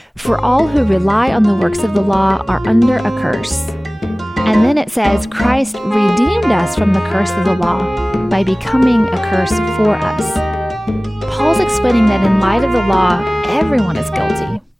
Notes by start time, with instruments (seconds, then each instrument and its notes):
0.24 upright bass G#1, cuban tres C4, high bongo, high conga
0.42 high conga
0.59 cuban tres D#4, high bongo, high conga, claves
0.76 upright bass D#2, cuban tres C#4, high bongo, high conga
0.93 high bongo, high conga
1.10 cuban tres G4, high bongo, high conga, claves
1.27 upright bass F2, high bongo, low bongo, high conga
1.44 cuban tres F4, high bongo, high conga
1.62 high bongo, high conga, claves
1.78 cuban tres D#4, high bongo, high conga
1.96 high bongo, high conga
2.13 upright bass C#2, cuban tres C#4, high bongo, high conga
2.30 high bongo, high conga, claves
2.48 upright bass A#1, cuban tres F4, high conga
2.65 upright bass G#1, high bongo, low bongo, high conga, claves
2.82 cuban tres C4, high bongo, high conga
2.99 cuban tres C4, high bongo, high conga
3.16 high conga
3.33 cuban tres D#4, high bongo, high conga, claves
3.51 upright bass D#2, cuban tres C#4, high bongo, high conga
3.68 high bongo, high conga
3.85 cuban tres G4, high bongo, high conga, claves
4.02 upright bass F2, high bongo, low bongo, high conga
4.19 cuban tres F4, high bongo, high conga
4.36 upright bass F2, cuban tres C4 D#4 F4, low bongo, high conga, claves
4.53 upright bass F2, cuban tres C4 D#4 F4, low bongo, high conga, claves
5.05 upright bass C#2, cuban tres C#4 D#4 F4, low bongo, high conga, claves
5.39 upright bass C#2, cuban tres C#4 D#4 F4, low bongo, high conga, claves
5.74 cuban tres C4, high bongo, high conga
5.91 trumpet G#4, high conga
6.08 cuban tres G#4, high bongo, high conga
6.25 upright bass D#2, high bongo, high conga
6.42 cuban tres C4, trumpet F4, high bongo, high conga
6.59 cuban tres D#4, high bongo, high conga
6.76 upright bass F2, trumpet D#4, high bongo, low bongo, high conga
6.94 cuban tres G#4, high bongo, high conga
7.11 trumpet F4, high bongo, high conga
7.28 cuban tres C5, high bongo, high conga
7.45 trumpet G#4, cuban tres G#4, high bongo, high conga
7.62 upright bass C2, cuban tres C4, trumpet G#4, high bongo, high conga
7.80 high bongo, high conga
7.96 upright bass C2, cuban tres F4, high conga
8.13 upright bass A#1, high bongo, low bongo, high conga
8.31 cuban tres A#4, high bongo, high conga
8.48 cuban tres C#4, high bongo, high conga
8.65 trumpet A#4, high conga
8.82 cuban tres A#4, high bongo, high conga
8.99 upright bass F2, high bongo, high conga
9.16 cuban tres C#4, trumpet G4, high bongo, high conga
9.33 cuban tres F4, high bongo, high conga
9.50 upright bass D#2, trumpet F4, high bongo, low bongo, high conga
9.67 cuban tres A#4, high bongo, high conga
9.85 trumpet D#4, high bongo, high conga
10.02 cuban tres D#5, high bongo, high conga
10.19 trumpet G4, cuban tres A#4, high bongo, high conga
10.36 upright bass D#2, cuban tres D#4, high bongo, high conga
10.53 high bongo, high conga
10.70 upright bass A#1, cuban tres G4, high conga
10.87 upright bass G#1, high bongo, low bongo, high conga
11.04 cuban tres G#4, high bongo
11.21 cuban tres C4, high bongo, high conga
11.38 trumpet G#4, high conga
11.56 cuban tres G#4, high bongo, high conga
11.73 upright bass C2, high bongo, high conga
11.90 cuban tres C4, trumpet F4, high bongo, high conga
12.07 cuban tres D#4, high bongo, high conga
12.24 upright bass A#1, trumpet D#4, high bongo, low bongo, high conga
12.41 cuban tres F4, high bongo, high conga
12.58 trumpet F4, high bongo, high conga
12.76 cuban tres A#4, high bongo, high conga
12.93 cuban tres F4, trumpet G#4, high bongo, high conga
13.10 upright bass D2, cuban tres A#3, trumpet G#4, high bongo, high conga
13.27 high bongo, high conga
13.44 upright bass D2, cuban tres D4, high conga
13.61 upright bass D#2, high bongo, low bongo, high conga
13.78 cuban tres A#4, high bongo, high conga
13.95 cuban tres D#4, high bongo, high conga
14.13 trumpet G4, high conga
14.30 cuban tres A#4, high bongo, high conga
14.47 upright bass A#1, high bongo, high conga